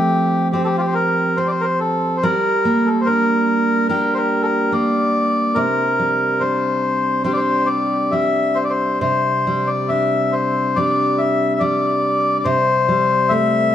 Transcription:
Already playing: steel-string acoustic guitar F3 A3 C4, melodica G4
0.52 steel-string acoustic guitar C4 G4, melodica G4
0.64 melodica G4 A4
0.78 melodica F4 G4
0.87 melodica C5
0.94 melodica A#4
1.37 steel-string acoustic guitar C4, melodica C5
1.47 melodica C5 D5
1.61 melodica A#4 C5
1.80 melodica A4
2.17 melodica C5
2.23 steel-string acoustic guitar G3, melodica A#4
2.65 steel-string acoustic guitar A#3
2.86 melodica A4
3.01 melodica C5
3.06 steel-string acoustic guitar D4, melodica A#4
3.89 steel-string acoustic guitar A#3 D4 G4, melodica A#4
4.14 melodica A#4 C5
4.42 melodica A4 A#4
4.72 steel-string acoustic guitar A#3, melodica D5
5.54 steel-string acoustic guitar C3, melodica A#4
5.99 steel-string acoustic guitar G3
6.40 steel-string acoustic guitar D4, melodica C5
7.24 steel-string acoustic guitar G3 D4 G4, melodica C5
7.33 melodica C5 D5
7.66 melodica D5
8.11 steel-string acoustic guitar G3, melodica E5
8.55 melodica C5
8.64 melodica D5
8.70 melodica C5
9.00 steel-string acoustic guitar C3, melodica C5
9.47 steel-string acoustic guitar G3
9.67 melodica D5
9.88 steel-string acoustic guitar D4, melodica E5
10.32 melodica C5
10.76 steel-string acoustic guitar G3 D4 G4, melodica D5
11.18 melodica E5
11.55 melodica E5
11.60 steel-string acoustic guitar G3, melodica D5
12.39 melodica D5
12.44 steel-string acoustic guitar C3, melodica C5
12.89 steel-string acoustic guitar G3
13.29 steel-string acoustic guitar A3, melodica E5

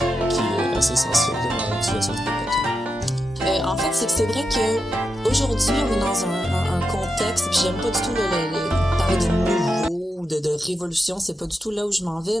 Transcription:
Already playing: upright bass F1, steel-string acoustic guitar F2, five-string banjo A3 C4, fiddle D5
0.00 steel-string acoustic guitar F3 A3 C4 F4, five-string banjo F4, mandolin A5
0.21 five-string banjo A3
0.37 steel-string acoustic guitar F3 A3 C4 F4, mandolin C4 F4 C5 A5, five-string banjo F4, fiddle A#5
0.58 steel-string acoustic guitar C4 F4, five-string banjo G4, fiddle G#5
0.75 upright bass C2, steel-string acoustic guitar C3, five-string banjo A3, fiddle A5
0.96 five-string banjo C4, fiddle A#5
1.11 upright bass A#1, steel-string acoustic guitar E2, mandolin C4 F4 C5 A5, five-string banjo F4, fiddle D6
1.34 five-string banjo C4, fiddle A#5
1.50 upright bass A1, steel-string acoustic guitar F2, five-string banjo G3, mandolin C4 F4 C5 A5, fiddle A5
1.59 five-string banjo A3
1.71 five-string banjo F4, fiddle F5
1.88 upright bass G1, steel-string acoustic guitar G2, five-string banjo G3, fiddle G5
2.09 five-string banjo D4, fiddle A5
2.26 steel-string acoustic guitar A2, mandolin A#3 G4 D5 G5, five-string banjo D4, fiddle A#5
2.47 five-string banjo D4, fiddle B5
2.64 steel-string acoustic guitar A#2, five-string banjo G3, mandolin A#3 G4 D5 G5, fiddle A#5
2.86 five-string banjo D4
3.01 upright bass C2, steel-string acoustic guitar C3
3.40 steel-string acoustic guitar E3 G3 C4 E4, mandolin C4 E4 C5 G5
3.61 steel-string acoustic guitar C4 E4
3.78 steel-string acoustic guitar E3 G3 C4 E4, mandolin C4 E4 C5 G5, fiddle G4
4.00 fiddle A4
4.16 upright bass G2, steel-string acoustic guitar G2, fiddle A#4
4.53 steel-string acoustic guitar A#2, mandolin C4 E4 C5 G5
4.77 fiddle A4
4.91 steel-string acoustic guitar A2, mandolin C4 E4 C5 G5, fiddle G4
5.14 fiddle A4
5.29 upright bass G1, steel-string acoustic guitar G2, fiddle A#4
5.52 fiddle C5
5.67 steel-string acoustic guitar G3 A#3 D4 G4, mandolin A#3 G4 D5 G5, fiddle E5
5.89 fiddle C#5
6.05 steel-string acoustic guitar G3 A#3 D4 G4, mandolin A#3 G4 D5 G5, fiddle D5
6.26 steel-string acoustic guitar D4 G4, fiddle E5
6.43 upright bass F1, steel-string acoustic guitar F2, fiddle F5
6.65 fiddle A4
6.81 steel-string acoustic guitar E2, mandolin C4 F4 C5 A5, fiddle C5
7.02 fiddle F5
7.19 steel-string acoustic guitar F2, mandolin C4 F4 C5 A5, fiddle E5
7.39 fiddle D5
7.55 upright bass G1, steel-string acoustic guitar G2, five-string banjo G3, fiddle C5
7.76 five-string banjo D4, fiddle A4
7.93 steel-string acoustic guitar A2, mandolin A#3 G4 D5 G5, five-string banjo D4, fiddle F4
8.15 fiddle G4, five-string banjo G4
8.31 steel-string acoustic guitar G2, mandolin A#3 G4 D5 G5, five-string banjo D4, fiddle A#4
8.53 five-string banjo D4, fiddle D5
8.70 upright bass F1, steel-string acoustic guitar F2, five-string banjo A3
8.92 five-string banjo F4
9.07 steel-string acoustic guitar F3 A3 C4 F4, mandolin C4 F4 C5 A5, five-string banjo C4
9.30 five-string banjo A3
9.45 steel-string acoustic guitar F3 A3 C4 F4, five-string banjo F3, mandolin C4 F4 C5 A5, fiddle A#5
9.67 five-string banjo A3, fiddle G#5
9.83 upright bass C2, steel-string acoustic guitar C3, five-string banjo A3, fiddle A5

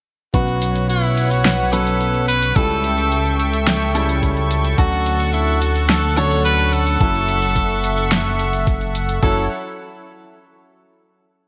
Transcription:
0.34 analog synth bass B1, grand piano B2 F#3 B3 C#4 B4, tenor saxophone F#4, supersaw synth B4 C#5 F#5 C#6, kick, closed hi-hat
0.48 closed hi-hat
0.62 closed hi-hat
0.76 closed hi-hat
0.89 tenor saxophone E4, closed hi-hat
1.03 closed hi-hat
1.17 closed hi-hat
1.31 tenor saxophone F#4, closed hi-hat
1.45 snare, closed hi-hat
1.59 closed hi-hat
1.73 grand piano B2 F#3 B3 C#4 B4, tenor saxophone A4, closed hi-hat
1.87 closed hi-hat
2.01 closed hi-hat
2.15 closed hi-hat
2.28 tenor saxophone B4, closed hi-hat
2.42 closed hi-hat
2.56 analog synth bass C#2, grand piano C#3 G3 C#4 E4 A4, supersaw synth A4 E5 G5, tenor saxophone A4, kick, closed hi-hat
2.70 closed hi-hat
2.84 closed hi-hat
2.98 closed hi-hat
3.12 closed hi-hat
3.26 closed hi-hat
3.40 closed hi-hat
3.53 closed hi-hat
3.67 snare, closed hi-hat
3.81 closed hi-hat
3.95 grand piano C#3 G3 C#4 E4 A4, closed hi-hat
4.09 closed hi-hat
4.23 kick, closed hi-hat
4.37 closed hi-hat
4.51 closed hi-hat
4.65 closed hi-hat
4.78 analog synth bass D2, grand piano F#3 C#4 D4 A4, tenor saxophone F#4, supersaw synth F#5, kick, closed hi-hat
4.92 closed hi-hat
5.06 closed hi-hat
5.20 closed hi-hat
5.34 tenor saxophone E4, closed hi-hat
5.48 closed hi-hat
5.62 tenor saxophone F#4, closed hi-hat
5.76 closed hi-hat
5.89 tenor saxophone A4, snare, closed hi-hat
6.03 closed hi-hat
6.17 grand piano F#3 C#4 D4 A4, tenor saxophone C#5, closed hi-hat
6.31 closed hi-hat
6.45 tenor saxophone B4, closed hi-hat
6.59 closed hi-hat
6.73 tenor saxophone A4, closed hi-hat
6.87 closed hi-hat
7.00 analog synth bass F#1, grand piano F#3 C#4 E4 A4, supersaw synth E5 C#6, kick, closed hi-hat
7.14 closed hi-hat
7.28 closed hi-hat
7.42 closed hi-hat
7.56 kick, closed hi-hat
7.70 closed hi-hat
7.84 closed hi-hat
7.98 closed hi-hat
8.12 snare, closed hi-hat
8.26 closed hi-hat
8.39 closed hi-hat
8.53 closed hi-hat
8.67 kick, closed hi-hat
8.81 closed hi-hat
8.95 closed hi-hat
9.09 closed hi-hat
9.23 analog synth bass F#1, grand piano F#3 C#4 E4 A4, supersaw synth E4 A4 C#5 F#5, tenor saxophone A4, kick

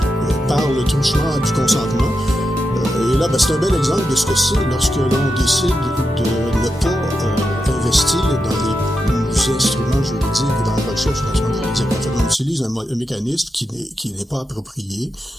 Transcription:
Already playing: string section G3, clean electric guitar E4
0.01 picked electric bass A1, grand piano A2 C4 G4 A4, string section A3 C4, kick, closed hi-hat
0.30 grand piano C4 G4 A4, kick, closed hi-hat
0.44 picked electric bass C2
0.58 grand piano C4 G4 A4, clean electric guitar G4, snare, closed hi-hat
0.86 picked electric bass A1, grand piano C4 G4 A4, kick, closed hi-hat
1.13 grand piano C4 G4 B4, clean electric guitar G4, kick, closed hi-hat
1.43 picked electric bass A1, grand piano C4 G4 B4, clean electric guitar A4, closed hi-hat
1.71 grand piano C4 G4 A4, snare, closed hi-hat
1.99 picked electric bass G1, grand piano C4 G4 A4, clean electric guitar C5, kick, open hi-hat
2.28 picked electric bass A1, grand piano A2 C4 G4 A4, kick, closed hi-hat
2.56 grand piano C4 G4 A4, closed hi-hat
2.70 picked electric bass B1
2.85 grand piano C4 G4 A4, clean electric guitar A4, snare, closed hi-hat
3.13 picked electric bass A1, grand piano C4 G4 C5, kick, closed hi-hat
3.28 snare
3.42 grand piano C4 G4 B4, clean electric guitar G4, kick, closed hi-hat
3.69 picked electric bass A1, grand piano C4 G4 A4, clean electric guitar A4, kick, closed hi-hat
3.98 grand piano C4 G4 B4, snare, closed hi-hat
4.27 picked electric bass F#1, grand piano C4 G4 C5, clean electric guitar B4, open hi-hat
4.54 picked electric bass E1, string section E3 G3 D4, grand piano E3 D4 E4 G4, clean electric guitar G4, kick, closed hi-hat
4.83 grand piano D4 E4 F#4, kick, closed hi-hat
4.98 picked electric bass G1
5.11 grand piano D4 E4 G4, clean electric guitar F#4, snare, closed hi-hat
5.39 picked electric bass E1, grand piano D4 E4 G4, kick, closed hi-hat
5.68 grand piano D4 E4 G4, clean electric guitar E4, kick, closed hi-hat
5.97 picked electric bass E1, grand piano D4 E4 A4, clean electric guitar D4, closed hi-hat
6.25 grand piano D4 E4 G4, snare, closed hi-hat
6.53 picked electric bass F#1, grand piano D4 E4 G4, clean electric guitar B4, kick, open hi-hat
6.81 picked electric bass E1, grand piano E3 D4 E4 F#4, clean electric guitar G4, kick, closed hi-hat
7.10 grand piano D4 E4 G4, closed hi-hat
7.24 picked electric bass G1
7.37 grand piano D4 E4 G4, snare, closed hi-hat
7.42 clean electric guitar F#4
7.65 picked electric bass E1, grand piano D4 E4 A4, kick, closed hi-hat
7.94 grand piano D4 E4 G4, clean electric guitar E4, kick, closed hi-hat
8.22 picked electric bass E1, grand piano D4 E4 G4, clean electric guitar D4, kick, closed hi-hat
8.51 grand piano D4 E4 A4, clean electric guitar E4, snare, closed hi-hat
8.79 picked electric bass G1, grand piano D4 E4 G4, open hi-hat
8.97 clean electric guitar G4
9.07 picked electric bass A1, grand piano A2 C4 G4 A4, string section A3 C4, clean electric guitar A4, kick, closed hi-hat
9.36 grand piano C4 G4 A4, clean electric guitar G4, kick, closed hi-hat
9.50 picked electric bass C2
9.64 grand piano C4 G4 C5, snare, closed hi-hat
9.92 picked electric bass A1, grand piano C4 G4 A4, kick, closed hi-hat
10.21 grand piano C4 G4 A4, clean electric guitar E4, kick, closed hi-hat
10.49 picked electric bass A1, grand piano C4 G4 B4, closed hi-hat
10.77 grand piano C4 G4 C5, snare, closed hi-hat
11.06 picked electric bass G1, grand piano C4 G4 A4, clean electric guitar A4, kick, open hi-hat
11.34 picked electric bass A1, grand piano A2 C4 G4 A4, kick, closed hi-hat
11.62 grand piano C4 G4 B4, closed hi-hat
11.76 picked electric bass C2
11.91 grand piano C4 G4 C5, snare, closed hi-hat
12.19 picked electric bass A1, grand piano C4 G4 B4, clean electric guitar E4, kick, closed hi-hat

